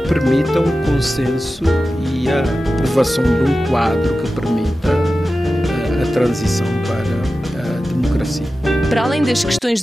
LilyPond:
<<
  \new Staff \with { instrumentName = "Alto saxophone" } { \time 4/4 \key g \minor \tempo 4 = 150 c''4 a'8 g'2 r8 | ais'8 r4 fis'8 e'4 gis'8 ais'8~ | ais'8 fis'8 gis'8 ais'4 r4. | a'4 f'4 g'8 f'4 g'8~ |
g'2. r4 | \key c \minor r4. g'4. f'4 | }
  \new Staff \with { instrumentName = "Nylon-string guitar" } { \time 4/4 \key g \minor << { <c' f' g'>8 <c' f' g'>4 <c' f' g'>4. <c' f' g'>8 r8 | <ais dis' gis'>4. <ais dis' gis'>4 <ais dis' gis'>4. | <ais dis' gis'>4 r8 <ais dis' gis'>4. <ais dis' gis'>8 r8 | <ees a d'>4 r8 <ees a d'>4 <ees a d'>4. |
<f bes c'>4 r8 <f bes c'>4. <f bes c'>4 | \key c \minor <ees bes d'>4 r8 <ees bes d'>4 <ees bes d'>4 <g des'>8 | } \\ { ees2 bes,2 | e2 e2 | e2 e2 | f,2 c2 |
g,2 d2 | c2 g,2 | } >> }
  \new Staff \with { instrumentName = "Upright bass" } { \clef bass \time 4/4 \key g \minor ees,2 bes,,8 bes,,8 r8 ees,8 | e,2 gis,,8 gis,,8 r8 e,8 | e,2 gis,,8 gis,,8 r8 dis,8 | f,2 c,8 c,8 r8 f,8 |
g,2 d,8 d,8 r8 g,8 | \key c \minor c,8 c,4. g,4. bes,,8 | }
  \new DrumStaff \with { instrumentName = "Drums" } \drummode { \time 4/4 <bd sn>8 sn8 <ss sn>8 <bd sn>8 <bd sn>8 <ss sn>8 sn8 <bd sn>8 | <bd ss sn>8 sn8 sn8 <bd sn>8 <bd ss sn>8 sn8 <ss sn>8 <bd sn>8 | <bd sn>8 sn8 <ss sn>8 <bd sn>8 <bd sn>8 <ss sn>8 sn8 <bd sn>8 | <bd ss sn>8 sn8 sn8 <bd sn>8 <bd ss sn>8 sn8 <ss sn>8 <bd sn>8 |
<bd sn>8 sn8 <ss sn>8 <bd sn>8 <bd sn>8 <ss sn>8 sn8 <bd sn>8 | <bd ss sn>8 sn8 sn8 <bd sn>8 <bd ss sn>8 sn8 <ss sn>8 <bd sn>8 | }
>>